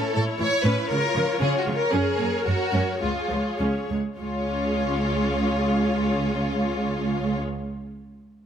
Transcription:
Already playing: viola section C#4 E4, violin section A4 C#5
0.15 cello section A2, viola section A3, violin section A4
0.40 cello section A2, viola section E3, violin section C#5
0.64 cello section A2, viola section C#4, violin section B4
0.90 cello section C#3, viola section G#3 F4, violin section A#4
1.15 cello section C#3, viola section F3
1.40 cello section C#3, viola section C#4, violin section G#4
1.58 violin section F#4
1.66 cello section C#3, viola section G#3
1.75 violin section A#4
1.91 cello section F#2, viola section C#4 A#4, violin section G#4
2.19 cello section F#2, viola section A#3
2.46 cello section F#2, viola section F#3, violin section F#4
2.73 cello section F#2, viola section C#4
3.01 cello section C#2, viola section G#3 G#4, violin section F4
3.30 cello section C#2, viola section F3
3.59 cello section C#2, viola section C#4
3.90 cello section C#2, viola section G#3
4.19 cello section C#2, viola section C#4 G#4, violin section F4 C#5

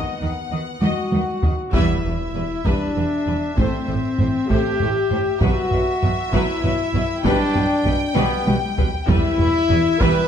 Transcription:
Already playing: french horn section B3, viola section D#5, violin section D#5 F#5
0.21 double bass section D#2, cello section D#3, violin section B4, viola section D#5
0.51 double bass section D#2, cello section D#3, violin section F#4, viola section D#5
0.81 double bass section D#2, cello section D#3, french horn section F#4, trumpet F#4, violin section D#5, viola section D#5, taiko high
1.12 double bass section D#2, cello section D#3, violin section B4, viola section D#5, taiko high
1.42 double bass section D#2, cello section D#3, violin section F#4, viola section D#5, taiko low
1.72 double bass section E1, cello section E2, viola section G3, trumpet E4, french horn section E4, violin section B4 E5, taiko, impact
2.04 double bass section E1, cello section E2, viola section G3, violin section B4
2.35 double bass section E1, cello section E2, viola section G3, violin section B4
2.65 double bass section E1, cello section E2, viola section G3, french horn section D4, trumpet D4, violin section B4, taiko
2.95 double bass section E1, cello section E2, viola section G3, violin section B4
3.26 double bass section E1, cello section E2, viola section G3, violin section B4
3.55 double bass section A1, cello section A2, viola section A3, french horn section C4, trumpet C4, violin section C5, taiko
3.87 double bass section A1, cello section A2, viola section A3, violin section C5, taiko low-mid
4.18 double bass section A1, cello section A2, viola section A3, violin section C5, taiko low-mid
4.48 double bass section A1, cello section A2, viola section A3, french horn section G4, trumpet G4, violin section C5, taiko
4.79 double bass section A1, cello section A2, viola section A3, violin section C5, taiko low-mid
5.10 double bass section A1, cello section A2, viola section A3, violin section C5, taiko low-mid
5.40 double bass section B1, cello section B2, viola section F#3, french horn section F#4, trumpet F#4, violin section B4 E5, taiko
5.72 double bass section B1, cello section B2, viola section F#3, violin section B4, taiko low-mid
6.02 double bass section B1, cello section B2, viola section F#3, violin section B4, taiko low-mid
6.33 double bass section B1, cello section B2, viola section F#3, french horn section E4, trumpet E4, violin section B4, taiko
6.62 double bass section B1, cello section B2, viola section F#3, violin section B4, taiko low-mid
6.94 double bass section B1, cello section B2, viola section F#3, violin section B4, taiko low-mid
7.24 double bass section B1, cello section B2, viola section G3, french horn section D4, trumpet D4, violin section B4 G5, taiko
7.54 double bass section B1, cello section B2, viola section G3, violin section B4, taiko low-mid
7.85 double bass section B1, cello section B2, viola section G3, violin section B4, taiko low-mid
8.15 double bass section B1, cello section B2, viola section G3, french horn section B3, trumpet B3, violin section B4, taiko high
8.46 double bass section B1, cello section B2, viola section G3, violin section B4, taiko high
8.78 double bass section B1, cello section B2, viola section G3, violin section B4, taiko low
9.08 double bass section E1, cello section E2, viola section G3, french horn section E4, trumpet E4, violin section B4 E5, taiko
9.38 double bass section E1, cello section E2, viola section G3, violin section B4, taiko low-mid
9.69 double bass section E1, cello section E2, viola section G3, violin section B4, taiko low-mid
10.00 double bass section E1, cello section E2, viola section G3, french horn section B4, violin section B4, trumpet B4, taiko

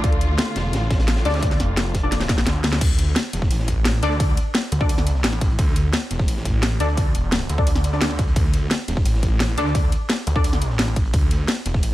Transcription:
Already playing: string section D3 A3 F4
0.04 detuned saw bass D2, kick, closed hi-hat
0.12 closed hi-hat
0.21 closed hi-hat
0.39 snare, closed hi-hat
0.56 detuned saw bass E1, snare, closed hi-hat
0.64 snare
0.73 detuned saw bass A1, snare, closed hi-hat
0.82 snare
0.90 kick, snare, closed hi-hat
0.99 snare, closed hi-hat
1.07 snare, closed hi-hat
1.16 snare, closed hi-hat
1.25 detuned saw bass D2, synth stab D4 A4 D5, snare, closed hi-hat
1.29 snare, closed hi-hat
1.34 snare, closed hi-hat
1.38 snare, closed hi-hat
1.43 kick, closed hi-hat
1.51 snare, closed hi-hat
1.60 detuned saw bass F1, snare, closed hi-hat
1.77 snare, closed hi-hat
1.86 closed hi-hat
1.94 kick, snare, closed hi-hat
2.03 synth stab D4 A4 D5
2.11 snare, closed hi-hat
2.20 snare, closed hi-hat
2.29 kick, snare, closed hi-hat
2.38 snare, closed hi-hat
2.47 detuned saw bass D2, snare, closed hi-hat
2.64 snare, closed hi-hat
2.73 snare, closed hi-hat
2.81 detuned saw bass D2, kick, closed hi-hat, crash, ride
2.99 closed hi-hat
3.15 snare, closed hi-hat, ride
3.33 detuned saw bass E1, closed hi-hat
3.42 kick, snare
3.51 detuned saw bass A1, closed hi-hat, ride
3.59 snare
3.68 kick, closed hi-hat
3.84 snare, closed hi-hat, ride
4.03 detuned saw bass D2, synth stab D4 A4 D5, closed hi-hat
4.12 closed hi-hat
4.20 kick, closed hi-hat, ride
4.37 closed hi-hat
4.54 snare, closed hi-hat, ride
4.72 detuned saw bass D2, closed hi-hat
4.81 synth stab D4 A4 D5, kick
4.89 closed hi-hat, ride
4.98 snare
5.07 closed hi-hat
5.15 snare
5.24 detuned saw bass A1, snare, closed hi-hat, ride
5.33 snare
5.41 detuned saw bass A1, kick, closed hi-hat
5.50 closed hi-hat
5.59 detuned saw bass D2, kick, closed hi-hat, ride
5.76 closed hi-hat
5.93 snare, closed hi-hat, ride
6.11 detuned saw bass E1, closed hi-hat
6.19 kick, snare
6.28 detuned saw bass A1, closed hi-hat, ride
6.37 snare
6.45 kick, closed hi-hat
6.62 snare, closed hi-hat, ride
6.80 detuned saw bass D2, synth stab D4 A4 D5, closed hi-hat
6.88 closed hi-hat
6.97 kick, closed hi-hat, ride
7.15 detuned saw bass E1, closed hi-hat
7.32 snare, closed hi-hat, ride
7.41 closed hi-hat
7.49 detuned saw bass D2, closed hi-hat
7.58 synth stab D4 A4 D5, kick
7.67 closed hi-hat, ride
7.75 snare
7.84 closed hi-hat
7.92 synth stab D4 A4 D5, snare
8.01 detuned saw bass D2, snare, closed hi-hat, ride
8.10 snare
8.19 kick, closed hi-hat
8.28 closed hi-hat
8.36 detuned saw bass D2, kick, closed hi-hat, ride
8.54 closed hi-hat
8.71 snare, closed hi-hat, ride
8.88 detuned saw bass E1, closed hi-hat
8.96 kick, snare
9.05 detuned saw bass A1, closed hi-hat, ride
9.14 snare
9.23 kick, closed hi-hat
9.40 snare, closed hi-hat, ride
9.58 detuned saw bass D2, synth stab D4 A4 D5, closed hi-hat
9.67 closed hi-hat
9.75 kick, closed hi-hat, ride
9.92 closed hi-hat
10.09 snare, closed hi-hat, ride
10.18 closed hi-hat
10.27 detuned saw bass D2, closed hi-hat
10.36 synth stab D4 A4 D5, kick
10.44 closed hi-hat, ride
10.53 snare
10.61 closed hi-hat
10.70 snare
10.79 detuned saw bass A1, snare, closed hi-hat, ride
10.88 snare
10.96 detuned saw bass A1, kick, closed hi-hat
11.05 closed hi-hat
11.13 detuned saw bass D2, kick, closed hi-hat, ride
11.31 closed hi-hat
11.48 snare, closed hi-hat, ride
11.66 detuned saw bass E1, closed hi-hat
11.74 kick, snare
11.83 detuned saw bass A1, closed hi-hat, ride

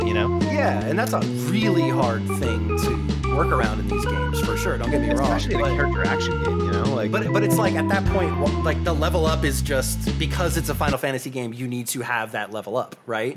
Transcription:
0.01 tonewheel organ F2 F4, ride
0.41 tonewheel organ G2 D#4, snare, hi-hat pedal, ride
0.68 ride
0.81 tonewheel organ A2, ride
1.21 tonewheel organ B2, snare, hi-hat pedal, ride
1.48 ride
1.61 tonewheel organ C3 E4, ride
2.02 tonewheel organ G2, snare, hi-hat pedal, ride
2.29 tonewheel organ G4
2.42 tonewheel organ E2 A#4, ride
2.69 tonewheel organ G#4
2.82 tonewheel organ D2 G#4, snare, hi-hat pedal, ride
3.09 snare, ride
3.22 tonewheel organ C2 G4, ride
3.63 tonewheel organ A#1, snare, hi-hat pedal, ride
3.89 tonewheel organ G#4, ride
4.03 tonewheel organ D2 B4, ride
4.33 tonewheel organ A#4
4.43 tonewheel organ A1, snare, hi-hat pedal, ride
4.47 tonewheel organ A#4
4.83 tonewheel organ A#1 D4, ride
5.23 tonewheel organ G#1 D4, snare, hi-hat pedal, ride
5.51 ride
5.55 tonewheel organ F4
5.64 tonewheel organ C2, ride
5.95 tonewheel organ A#4
6.04 tonewheel organ G2, snare, hi-hat pedal, ride
6.18 tonewheel organ F2
6.31 tonewheel organ D2, ride
6.45 tonewheel organ F2 G#4, ride
6.59 snare
6.72 snare
6.85 tonewheel organ A2, snare, hi-hat pedal, ride
7.14 tonewheel organ A4
7.25 tonewheel organ C3 E4, high tom
7.52 high tom
7.65 tonewheel organ G2, snare, hi-hat pedal
7.93 snare
8.05 tonewheel organ F2, kick, crash
8.11 tonewheel organ G4
8.34 tonewheel organ F4
8.45 tonewheel organ E2, snare, hi-hat pedal, ride
8.72 ride
8.86 tonewheel organ D#2, ride
9.27 tonewheel organ C2, snare, hi-hat pedal, ride
9.66 tonewheel organ A1, ride
10.07 tonewheel organ C#2, snare, hi-hat pedal, ride
10.33 ride
10.48 tonewheel organ C2
10.61 tonewheel organ A1
10.75 tonewheel organ F1
10.88 tonewheel organ D2, snare, hi-hat pedal, ride

